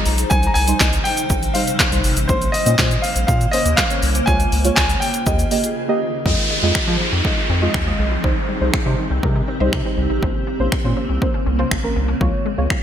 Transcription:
Already playing: F3 G#3 D#4 F4 G#4 C5 D#5 A#5
0.06 B1, open hi-hat, shaker
0.18 closed hi-hat, shaker
0.30 C2 C3 G3 D#4 C5 G#5, kick, shaker
0.43 A#5, closed hi-hat, shaker
0.54 C2 G#5, open hi-hat, shaker
0.68 G3 D#4 C5, closed hi-hat, shaker
0.80 C2 G3 D#4 D#5, kick, snare, clap, shaker
0.93 closed hi-hat, shaker
1.04 G5, open hi-hat, shaker
1.17 closed hi-hat, shaker
1.30 A#1, kick, shaker
1.43 closed hi-hat, shaker
1.54 G3 D#4 C5 F5, open hi-hat, shaker
1.67 closed hi-hat, shaker
1.80 kick, snare, clap, shaker
1.92 C2 G3 D#4 C5, closed hi-hat, shaker
2.04 G#1, open hi-hat, shaker
2.17 A1, closed hi-hat, shaker
2.28 A#1 C#3 A#3 C#4 C5, kick, shaker
2.42 closed hi-hat, shaker
2.52 D#5, open hi-hat, shaker
2.66 A#2 A#3 C#4 D#5, closed hi-hat, shaker
2.79 A#2 A#3 C#4 C5, kick, snare, clap, shaker
2.91 closed hi-hat, shaker
3.02 F5, open hi-hat, shaker
3.16 A#1, closed hi-hat, shaker
3.27 A#2 F5, kick, shaker
3.41 closed hi-hat, shaker
3.51 A#3 C#4 C5 D#5, open hi-hat, shaker
3.66 D#2, closed hi-hat, shaker
3.76 F5, kick, snare, clap, shaker
3.90 A#3 C#4 C#5, closed hi-hat, shaker
4.03 C2, open hi-hat, shaker
4.15 closed hi-hat, shaker
4.26 C#2 G#3 F4 C#5 G#5, kick, shaker
4.40 closed hi-hat, shaker
4.52 C#2, open hi-hat, shaker
4.64 G#3 F4 C#5, closed hi-hat, shaker
4.76 C#2 G#5, kick, snare, clap, shaker
4.90 closed hi-hat, shaker
5.00 G5, open hi-hat, shaker
5.14 closed hi-hat, shaker
5.26 D#2 A#3 G4 D#5, kick, shaker
5.39 closed hi-hat, shaker
5.51 A#3 G4 D#5, open hi-hat, shaker
5.64 closed hi-hat, shaker
5.88 A#3 G4 D#5
6.25 F2 F3 G#3 C4 D#4 F4 G#4 D#5, kick, downlifter
6.51 G#3
6.63 F2 G#3 F4 D#5
6.75 F3, finger snap, kick
6.88 F3 G#3 F4 C5
7.00 F3
7.12 F2 C4
7.25 G#3 F4 D#5, kick
7.37 D#4
7.50 F2 C4
7.62 G#3 F4 D#5
7.74 D#2 F3, finger snap, kick
7.87 G#3 C4 F4 D#5
7.99 B1 G#3
8.12 D#4
8.24 C2 C3 D#3 G3 D#4 G4 C5, kick
8.49 G3
8.61 C2 G3 D#4 C5
8.74 C3, finger snap, kick
8.86 C3 G3 D#4 C5 D#5
8.98 D#3
9.11 C2 C4
9.23 C3 G3 D#4 A#4, kick
9.36 D#4
9.48 C4
9.60 C2 G3 D#4 C5 D#5
9.73 C3 D#3, finger snap, kick
9.85 G3 C4 D#4 C5
9.98 C2 G3
10.10 A1 D#4
10.22 A#1 C#3 F3 A#3 C#4 C5, kick
10.47 A#3
10.60 A#1 A#3 C#4 C5
10.72 A#2, finger snap, kick
10.84 A#2 A#3 C#4 F4 C5
10.97 F3
11.09 C2 C4
11.21 A#3 C#4 C5, kick
11.34 C#4
11.46 C2 C4
11.59 A#3 C#4 F4 C5
11.71 A#1 F3, finger snap, kick
11.83 A#3 C4 C#4 A#4
11.96 C2 A#3
12.08 C#4
12.21 C#2 C#3 F3 G#3 C#4 F4 G#4 C#5, kick
12.46 G#3
12.58 C#2 G#3 F4 C#5
12.70 C#3, finger snap, kick

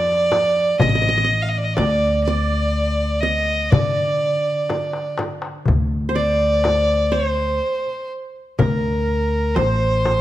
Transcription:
Already playing: F2 D5
0.32 darbuka tek, frame drum
0.80 A1 D#5, frame drum, darbuka dum
0.89 D#5
0.95 D#5
1.02 D#5
1.09 D#5
1.18 D#5
1.24 D#5
1.29 darbuka ka
1.42 F5
1.49 D#5
1.58 D5
1.65 D#5
1.74 D2 D5, darbuka tek, frame drum
2.24 D5
3.00 darbuka ka
3.20 D#5
3.71 D3 D5, frame drum, darbuka dum
4.69 darbuka tek, frame drum
4.93 darbuka ka
5.18 darbuka tek, frame drum
5.42 darbuka ka
5.66 D2, darbuka dum, frame drum
6.09 C5
6.15 D5
6.64 darbuka tek, frame drum
7.12 C5
7.86 darbuka ka
8.59 D2 A#4, darbuka dum, frame drum
9.55 A1 C5, darbuka tek, frame drum
10.05 darbuka tek, frame drum

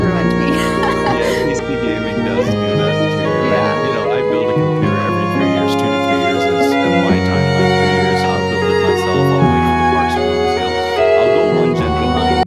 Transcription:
Already playing: C#5
0.00 A#1 A#4
0.24 A#2
0.50 D#4
0.77 G4
1.04 D#5
1.17 B4
1.30 G4
1.56 G4 A#4
1.86 D#4
2.04 G4
2.17 A#2
2.46 G#2 G#4 D#5
2.74 D#3
2.88 A#4
3.00 D#4
3.25 G#4 B4 C#5
3.52 D#5
3.65 A#4
3.78 G#4
4.03 G#4 B4
4.30 D#4
4.43 F#4
4.56 D#3
4.82 G#2 F4 C#5
5.08 F3
5.35 C#4
5.40 D#5
5.57 F4 G#4 F5
5.86 C#5
6.11 G#4
6.35 G#4 B4
6.61 C#4
6.70 B4 F5
6.85 F3
7.08 F#2 A#4 F#5
7.34 C#3
7.59 F#4
7.85 C#5
8.10 F#5
8.24 A#5
8.35 C#5
8.62 G#4 A#4
8.88 F#4
9.00 F#4
9.14 C#3
9.41 E2 G#5
9.67 E3
9.92 F#4
10.16 G#4 C#5 F#5
10.44 F#5
10.56 A#4
10.71 C#5
10.96 G#4 A#4 E5
11.26 F#4
11.52 E3
11.76 D#2 F#4 F#5
12.03 B3
12.17 A#4
12.30 F#4 B4

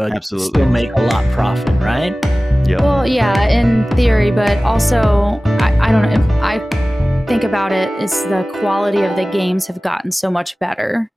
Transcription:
0.54 B1 D4 F#4 B4 D5, kick
0.96 B2 D4 F#4 B4 D5
1.11 finger snap, kick
1.25 B1
1.38 B2 D4 F#4 B4 E5
1.67 B1, kick
1.81 D4 F#4 B4 D5
2.22 D4 F#4 B4 D5, finger snap, kick
2.51 C2
2.79 B1 D4 F#4 B4 E5, kick
3.21 B2 D4 F#4 B4 D5
3.35 finger snap, kick
3.49 B1
3.63 B2 D4 F#4 B4 E5
3.91 kick
4.05 B1 D4 F#4 B4 D5
4.19 B2
4.47 B1 D4 F#4 B4 E5, finger snap, kick
4.75 A1 D4 E4 A4 D5
5.03 kick
5.45 A2 D4 E4 A4 D5
5.59 finger snap, kick
5.73 A1
5.87 A2 D4 E4 A4 B4
6.16 A1, kick
6.29 D4 E4 A4 D5
6.71 D4 E4 A4 D5, finger snap, kick
7.00 F1
7.27 D4 E4 G4 B4
7.69 D4 E4 G4 A4
8.11 D4 E4 G4 B4
8.53 D4 E4 G4 B4
8.95 D4 E4 G4 B4 A5
9.10 G5
9.24 E5

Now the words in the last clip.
a, Absolutely. still make a lot profit, right? Yep. Well, yeah, in theory, but also I, I don't know. I think about it is the quality of the games have gotten so much better,